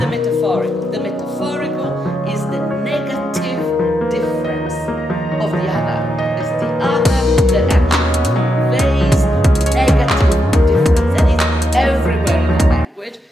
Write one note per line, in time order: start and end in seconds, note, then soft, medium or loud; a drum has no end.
0.00 0.12 D#3 medium
0.00 0.12 F3 medium
0.00 0.12 A#3 medium
0.00 0.12 D#4 loud
0.00 0.12 D#5 loud
0.00 0.37 A#5 medium
0.00 0.49 C#6 medium
0.00 0.29 D#6 medium
0.10 1.18 B2 medium
0.10 1.82 B2 medium
0.10 1.82 B3 medium
0.10 1.82 D#4 medium
0.10 0.37 A#4 loud
0.10 3.54 C#5 medium
0.31 1.40 D#3 medium
0.31 2.36 B4 medium
0.53 1.39 F#3 medium
0.64 1.83 C#5 medium
0.75 1.17 B3 medium
0.86 1.39 D#5 medium
0.97 1.84 C#4 loud
1.18 1.84 B3 medium
1.18 2.38 F5 medium
1.40 1.84 F#3 medium
1.40 2.05 D#5 medium
1.62 1.84 D#3 medium
1.83 2.92 C#3 medium
1.83 3.56 C#3 medium
1.83 3.56 G#3 medium
1.83 7.01 F4 medium
1.83 2.92 C#5 loud
2.05 3.14 F3 medium
2.05 2.60 D#5 medium
2.27 3.13 G#3 medium
2.38 4.04 F5 medium
2.49 2.91 C#4 medium
2.60 3.14 D#5 medium
2.71 3.58 C#5 loud
2.92 3.57 C#4 medium
2.92 4.12 C#5 medium
3.14 3.58 G#3 medium
3.14 4.33 D#5 medium
3.36 3.57 F3 medium
3.57 7.02 D#2 medium
3.57 4.66 D#3 medium
3.57 7.02 D#3 medium
3.57 3.85 A#4 medium
3.57 7.02 A#5 medium
3.79 4.88 F3 medium
3.79 5.84 B4 medium
4.01 4.86 A#3 medium
4.12 5.31 C#5 medium
4.23 4.65 D#4 medium
4.34 4.88 D#5 medium
4.44 5.53 D#5 medium
4.66 5.75 D#4 medium
4.66 5.86 F5 medium
4.88 5.97 A#3 medium
4.88 5.53 D#5 medium
5.10 5.52 F3 medium
5.31 6.40 D#3 medium
5.31 6.18 C#5 loud
5.53 6.62 F3 medium
5.53 6.07 D#5 medium
5.75 6.84 A#2 medium
5.86 7.52 F5 medium
5.97 6.39 D#4 medium
6.07 7.81 D#5 medium
6.18 7.59 C#5 medium
6.18 7.05 D#5 medium
6.40 7.05 D#4 medium
6.51 6.89 B4 medium
6.62 7.05 A#3 medium
6.83 7.05 F3 medium
6.83 7.05 A#4 medium
7.05 7.37 B1 loud
7.05 8.14 B2 medium
7.05 8.78 B3 medium
7.05 8.78 F#4 medium
7.05 7.33 A#4 loud
7.05 8.78 C#5 medium
7.05 8.78 D#5 medium
7.05 kick loud
7.05 closed hi-hat medium
7.05 crash loud
7.27 8.36 D#3 medium
7.27 9.32 B4 medium
7.38 7.61 B1 loud
7.38 kick loud
7.38 closed hi-hat medium
7.49 8.34 F#3 medium
7.49 closed hi-hat medium
7.59 7.70 F#2 loud
7.59 8.79 C#5 medium
7.71 8.26 D#2 loud
7.71 8.12 B3 medium
7.71 kick loud
7.71 closed hi-hat medium
7.81 8.35 D#5 medium
7.92 8.79 C#4 loud
7.92 clap loud
7.92 closed hi-hat medium
8.14 8.79 B3 medium
8.14 9.33 F5 medium
8.14 closed hi-hat medium
8.25 8.77 B2 loud
8.25 closed hi-hat medium
8.35 8.79 F#3 medium
8.35 9.01 D#5 loud
8.57 8.79 D#3 medium
8.79 9.03 C#2 loud
8.79 9.88 C#3 loud
8.79 10.51 C#3 medium
8.79 10.51 C#4 medium
8.79 12.85 F4 medium
8.79 10.51 G#4 medium
8.79 9.88 C#5 loud
8.79 closed hi-hat medium
9.01 9.11 B1 loud
9.01 10.10 F3 medium
9.01 9.55 D#5 medium
9.12 9.35 B1 loud
9.12 kick loud
9.12 closed hi-hat medium
9.23 10.08 G#3 medium
9.34 9.44 G#2 loud
9.34 11.00 F5 medium
9.44 9.86 C#2 loud
9.44 9.86 C#4 medium
9.44 kick loud
9.44 closed hi-hat medium
9.55 10.09 D#5 medium
9.55 closed hi-hat medium
9.61 closed hi-hat medium
9.66 10.53 C#5 loud
9.66 closed hi-hat medium
9.72 closed hi-hat medium
9.88 10.11 C#3 loud
9.88 10.53 C#4 medium
9.88 11.07 C#5 medium
9.88 kick medium
9.88 closed hi-hat medium
10.10 10.20 B1 loud
10.10 10.53 G#3 medium
10.10 11.29 D#5 medium
10.10 clap loud
10.21 10.44 C#2 loud
10.21 kick loud
10.31 10.53 F3 medium
10.31 closed hi-hat medium
10.42 10.53 G#2 loud
10.53 10.76 D#2 loud
10.53 11.62 D#3 loud
10.53 12.85 D#3 medium
10.53 12.85 D#4 medium
10.53 10.81 A#4 loud
10.53 12.85 A#5 medium
10.53 kick loud
10.53 closed hi-hat medium
10.75 10.85 D#3 loud
10.75 11.84 F3 medium
10.75 12.80 B4 medium
10.86 11.09 D#2 loud
10.86 kick loud
10.86 closed hi-hat medium
10.97 11.82 A#3 medium
10.97 closed hi-hat medium
11.07 11.18 F#2 loud
11.07 12.27 C#5 medium
11.18 11.74 D#2 loud
11.18 11.60 D#4 medium
11.18 kick loud
11.18 closed hi-hat medium
11.29 11.83 D#5 medium
11.40 12.49 D#5 medium
11.40 clap loud
11.40 closed hi-hat medium
11.62 12.71 D#4 medium
11.62 12.81 F5 medium
11.62 closed hi-hat medium
11.73 12.01 C#2 loud
11.73 closed hi-hat medium
11.84 12.85 A#3 medium
11.84 12.49 D#5 medium
12.00 12.26 D#2 loud
12.05 12.47 F3 medium
12.27 12.58 D#2 loud
12.27 12.85 D#3 medium
12.27 12.85 C#5 loud
12.27 closed hi-hat medium
12.49 12.85 F3 medium
12.49 12.85 D#5 medium
12.60 12.83 D#2 loud
12.60 kick medium
12.60 closed hi-hat medium
12.70 12.85 A#2 medium
12.81 12.85 C#2 loud
12.81 12.85 F5 medium